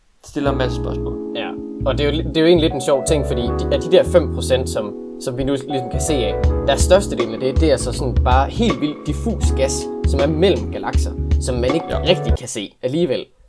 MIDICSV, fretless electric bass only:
0, 0, Header, 1, 3, 480
1, 0, Start_track
1, 0, Tempo, 750000
1, 280, Time_signature, 4, 2, 24, 8
1, 7908, End_track
2, 0, Start_track
2, 0, Title_t, "Fretless electric bass"
2, 0, Program_c, 0, 35
2, 289, Note_on_c, 0, 35, 76
2, 705, Note_off_c, 0, 35, 0
2, 1153, Note_on_c, 0, 33, 68
2, 1232, Note_off_c, 0, 33, 0
2, 1246, Note_on_c, 0, 35, 78
2, 1453, Note_off_c, 0, 35, 0
2, 1634, Note_on_c, 0, 35, 71
2, 1713, Note_off_c, 0, 35, 0
2, 1967, Note_on_c, 0, 37, 69
2, 2174, Note_off_c, 0, 37, 0
2, 2208, Note_on_c, 0, 38, 78
2, 2415, Note_off_c, 0, 38, 0
2, 2594, Note_on_c, 0, 40, 70
2, 3010, Note_off_c, 0, 40, 0
2, 3794, Note_on_c, 0, 38, 77
2, 3873, Note_off_c, 0, 38, 0
2, 3886, Note_on_c, 0, 34, 74
2, 4093, Note_off_c, 0, 34, 0
2, 4122, Note_on_c, 0, 35, 73
2, 4541, Note_off_c, 0, 35, 0
2, 4993, Note_on_c, 0, 33, 72
2, 5072, Note_off_c, 0, 33, 0
2, 5090, Note_on_c, 0, 35, 76
2, 5295, Note_off_c, 0, 35, 0
2, 5476, Note_on_c, 0, 35, 68
2, 5554, Note_off_c, 0, 35, 0
2, 5807, Note_on_c, 0, 37, 69
2, 6044, Note_off_c, 0, 37, 0
2, 6044, Note_on_c, 0, 38, 77
2, 6252, Note_off_c, 0, 38, 0
2, 6434, Note_on_c, 0, 40, 74
2, 6850, Note_off_c, 0, 40, 0
2, 7153, Note_on_c, 0, 38, 71
2, 7246, Note_off_c, 0, 38, 0
2, 7246, Note_on_c, 0, 37, 70
2, 7371, Note_off_c, 0, 37, 0
2, 7394, Note_on_c, 0, 38, 73
2, 7473, Note_off_c, 0, 38, 0
2, 7633, Note_on_c, 0, 38, 77
2, 7712, Note_off_c, 0, 38, 0
2, 7727, Note_on_c, 0, 50, 79
2, 7908, Note_off_c, 0, 50, 0
2, 7908, End_track
3, 0, Start_track
3, 0, Title_t, "Muted fretless electric bass strokes"
3, 1008, Note_on_c, 9, 29, 35
3, 1072, Note_off_c, 9, 29, 0
3, 4843, Note_on_c, 9, 29, 37
3, 4907, Note_off_c, 9, 29, 0
3, 7908, End_track
0, 0, End_of_file